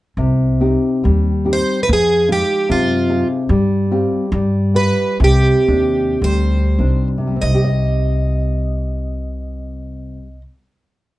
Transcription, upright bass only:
0, 0, Header, 1, 2, 480
1, 0, Start_track
1, 0, Key_signature, -3, "minor"
1, 0, Tempo, 853485
1, 100, Time_signature, 2, 2, 24, 8
1, 1057, Tempo, 814111
1, 2497, Tempo, 881057
1, 2977, Tempo, 1011804
1, 3457, Tempo, 1200000
1, 3937, Tempo, 1257862
1, 5375, End_track
2, 0, Start_track
2, 0, Title_t, "Upright bass"
2, 0, Program_c, 0, 32
2, 95, Note_on_c, 0, 36, 67
2, 413, Note_off_c, 0, 36, 0
2, 590, Note_on_c, 0, 39, 72
2, 895, Note_off_c, 0, 39, 0
2, 1063, Note_on_c, 0, 41, 74
2, 1373, Note_off_c, 0, 41, 0
2, 1540, Note_on_c, 0, 42, 79
2, 1848, Note_off_c, 0, 42, 0
2, 2008, Note_on_c, 0, 43, 80
2, 2325, Note_off_c, 0, 43, 0
2, 2495, Note_on_c, 0, 43, 91
2, 2808, Note_off_c, 0, 43, 0
2, 2974, Note_on_c, 0, 36, 82
2, 3124, Note_off_c, 0, 36, 0
2, 3203, Note_on_c, 0, 39, 65
2, 3437, Note_off_c, 0, 39, 0
2, 3457, Note_on_c, 0, 38, 64
2, 3672, Note_off_c, 0, 38, 0
2, 3685, Note_on_c, 0, 36, 58
2, 3921, Note_off_c, 0, 36, 0
2, 3940, Note_on_c, 0, 36, 66
2, 5084, Note_off_c, 0, 36, 0
2, 5375, End_track
0, 0, End_of_file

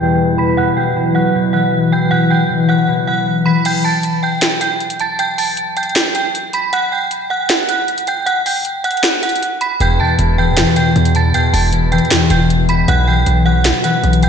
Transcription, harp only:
0, 0, Header, 1, 2, 480
1, 0, Start_track
1, 0, Tempo, 384615
1, 716, Time_signature, 4, 2, 24, 8
1, 17831, End_track
2, 0, Start_track
2, 0, Title_t, "Harp"
2, 0, Program_c, 0, 46
2, 0, Note_on_c, 0, 40, 72
2, 0, Note_on_c, 0, 47, 76
2, 464, Note_off_c, 0, 47, 0
2, 479, Note_on_c, 0, 47, 73
2, 703, Note_off_c, 0, 47, 0
2, 718, Note_on_c, 0, 47, 86
2, 779, Note_off_c, 0, 40, 0
2, 954, Note_on_c, 0, 52, 76
2, 1184, Note_off_c, 0, 47, 0
2, 1199, Note_on_c, 0, 47, 68
2, 1259, Note_off_c, 0, 52, 0
2, 1438, Note_on_c, 0, 54, 96
2, 1664, Note_off_c, 0, 47, 0
2, 1679, Note_on_c, 0, 47, 70
2, 1913, Note_on_c, 0, 52, 79
2, 2384, Note_off_c, 0, 52, 0
2, 2399, Note_on_c, 0, 52, 77
2, 2621, Note_off_c, 0, 47, 0
2, 2636, Note_on_c, 0, 47, 83
2, 2699, Note_off_c, 0, 52, 0
2, 2882, Note_on_c, 0, 52, 77
2, 3100, Note_off_c, 0, 47, 0
2, 3115, Note_on_c, 0, 47, 66
2, 3179, Note_off_c, 0, 52, 0
2, 3338, Note_off_c, 0, 54, 0
2, 3353, Note_on_c, 0, 54, 90
2, 3579, Note_off_c, 0, 47, 0
2, 3594, Note_on_c, 0, 47, 73
2, 3836, Note_on_c, 0, 52, 74
2, 4302, Note_off_c, 0, 52, 0
2, 4317, Note_on_c, 0, 52, 73
2, 4618, Note_off_c, 0, 47, 0
2, 4619, Note_off_c, 0, 52, 0
2, 4619, Note_off_c, 0, 54, 0
2, 12238, Note_on_c, 0, 40, 90
2, 12480, Note_on_c, 0, 47, 78
2, 12699, Note_off_c, 0, 40, 0
2, 12714, Note_on_c, 0, 40, 73
2, 12957, Note_on_c, 0, 52, 97
2, 13181, Note_off_c, 0, 40, 0
2, 13196, Note_on_c, 0, 40, 75
2, 13420, Note_off_c, 0, 47, 0
2, 13435, Note_on_c, 0, 47, 82
2, 13499, Note_off_c, 0, 52, 0
2, 13897, Note_off_c, 0, 47, 0
2, 13912, Note_on_c, 0, 47, 73
2, 14143, Note_off_c, 0, 40, 0
2, 14158, Note_on_c, 0, 40, 88
2, 14380, Note_off_c, 0, 47, 0
2, 14395, Note_on_c, 0, 47, 71
2, 14624, Note_off_c, 0, 40, 0
2, 14639, Note_on_c, 0, 40, 69
2, 14877, Note_on_c, 0, 52, 94
2, 15099, Note_off_c, 0, 40, 0
2, 15114, Note_on_c, 0, 40, 75
2, 15343, Note_off_c, 0, 47, 0
2, 15358, Note_on_c, 0, 47, 78
2, 15419, Note_off_c, 0, 52, 0
2, 15824, Note_off_c, 0, 47, 0
2, 15839, Note_on_c, 0, 47, 74
2, 16063, Note_off_c, 0, 47, 0
2, 16078, Note_on_c, 0, 47, 88
2, 16139, Note_off_c, 0, 40, 0
2, 16314, Note_on_c, 0, 52, 77
2, 16544, Note_off_c, 0, 47, 0
2, 16559, Note_on_c, 0, 47, 73
2, 16619, Note_off_c, 0, 52, 0
2, 16797, Note_on_c, 0, 54, 101
2, 17024, Note_off_c, 0, 47, 0
2, 17039, Note_on_c, 0, 47, 72
2, 17274, Note_on_c, 0, 52, 78
2, 17745, Note_off_c, 0, 52, 0
2, 17760, Note_on_c, 0, 52, 81
2, 17831, Note_off_c, 0, 47, 0
2, 17831, Note_off_c, 0, 52, 0
2, 17831, Note_off_c, 0, 54, 0
2, 17831, End_track
0, 0, End_of_file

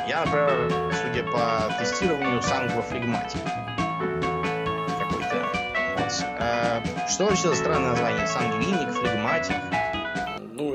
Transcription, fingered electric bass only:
0, 0, Header, 1, 2, 480
1, 0, Start_track
1, 0, Key_signature, 3, "major"
1, 0, Tempo, 439560
1, 289, Time_signature, 4, 2, 24, 8
1, 11337, End_track
2, 0, Start_track
2, 0, Title_t, "Fingered electric bass"
2, 0, Program_c, 0, 33
2, 279, Note_on_c, 0, 33, 101
2, 629, Note_off_c, 0, 33, 0
2, 660, Note_on_c, 0, 40, 97
2, 994, Note_off_c, 0, 40, 0
2, 1011, Note_on_c, 0, 33, 87
2, 1465, Note_off_c, 0, 33, 0
2, 1480, Note_on_c, 0, 33, 72
2, 1711, Note_off_c, 0, 33, 0
2, 2209, Note_on_c, 0, 35, 111
2, 2554, Note_off_c, 0, 35, 0
2, 2568, Note_on_c, 0, 42, 99
2, 2907, Note_off_c, 0, 42, 0
2, 2919, Note_on_c, 0, 35, 87
2, 3151, Note_off_c, 0, 35, 0
2, 3177, Note_on_c, 0, 35, 105
2, 3397, Note_off_c, 0, 35, 0
2, 3403, Note_on_c, 0, 35, 71
2, 3633, Note_off_c, 0, 35, 0
2, 4129, Note_on_c, 0, 33, 100
2, 4474, Note_off_c, 0, 33, 0
2, 4505, Note_on_c, 0, 40, 94
2, 4836, Note_off_c, 0, 40, 0
2, 4866, Note_on_c, 0, 33, 94
2, 5313, Note_off_c, 0, 33, 0
2, 5330, Note_on_c, 0, 33, 76
2, 5557, Note_off_c, 0, 33, 0
2, 6049, Note_on_c, 0, 35, 102
2, 6394, Note_off_c, 0, 35, 0
2, 6407, Note_on_c, 0, 42, 93
2, 6746, Note_off_c, 0, 42, 0
2, 6766, Note_on_c, 0, 35, 102
2, 6990, Note_off_c, 0, 35, 0
2, 6996, Note_on_c, 0, 35, 103
2, 7229, Note_off_c, 0, 35, 0
2, 7238, Note_on_c, 0, 35, 73
2, 7470, Note_off_c, 0, 35, 0
2, 7965, Note_on_c, 0, 33, 113
2, 8312, Note_off_c, 0, 33, 0
2, 8333, Note_on_c, 0, 40, 92
2, 8670, Note_off_c, 0, 40, 0
2, 8687, Note_on_c, 0, 33, 99
2, 9142, Note_off_c, 0, 33, 0
2, 9171, Note_on_c, 0, 33, 78
2, 9397, Note_off_c, 0, 33, 0
2, 9884, Note_on_c, 0, 35, 105
2, 10232, Note_off_c, 0, 35, 0
2, 10267, Note_on_c, 0, 42, 98
2, 10597, Note_off_c, 0, 42, 0
2, 10620, Note_on_c, 0, 35, 86
2, 10842, Note_off_c, 0, 35, 0
2, 10848, Note_on_c, 0, 35, 107
2, 11076, Note_off_c, 0, 35, 0
2, 11094, Note_on_c, 0, 35, 82
2, 11319, Note_off_c, 0, 35, 0
2, 11337, End_track
0, 0, End_of_file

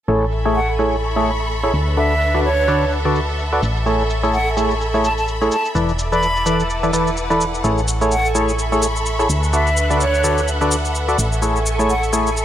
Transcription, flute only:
0, 0, Header, 1, 2, 480
1, 0, Start_track
1, 0, Key_signature, 3, "major"
1, 0, Tempo, 472441
1, 83, Time_signature, 4, 2, 24, 8
1, 12646, End_track
2, 0, Start_track
2, 0, Title_t, "Flute"
2, 0, Program_c, 0, 73
2, 562, Note_on_c, 0, 78, 83
2, 720, Note_off_c, 0, 78, 0
2, 2004, Note_on_c, 0, 76, 85
2, 2463, Note_off_c, 0, 76, 0
2, 2482, Note_on_c, 0, 73, 87
2, 2963, Note_off_c, 0, 73, 0
2, 4403, Note_on_c, 0, 78, 87
2, 4561, Note_off_c, 0, 78, 0
2, 5124, Note_on_c, 0, 81, 82
2, 5212, Note_off_c, 0, 81, 0
2, 5263, Note_on_c, 0, 81, 68
2, 5327, Note_off_c, 0, 81, 0
2, 5603, Note_on_c, 0, 81, 82
2, 5761, Note_off_c, 0, 81, 0
2, 6221, Note_on_c, 0, 83, 86
2, 6886, Note_off_c, 0, 83, 0
2, 8244, Note_on_c, 0, 78, 85
2, 8401, Note_off_c, 0, 78, 0
2, 9684, Note_on_c, 0, 76, 83
2, 10143, Note_off_c, 0, 76, 0
2, 10165, Note_on_c, 0, 73, 86
2, 10644, Note_off_c, 0, 73, 0
2, 12082, Note_on_c, 0, 78, 85
2, 12240, Note_off_c, 0, 78, 0
2, 12646, End_track
0, 0, End_of_file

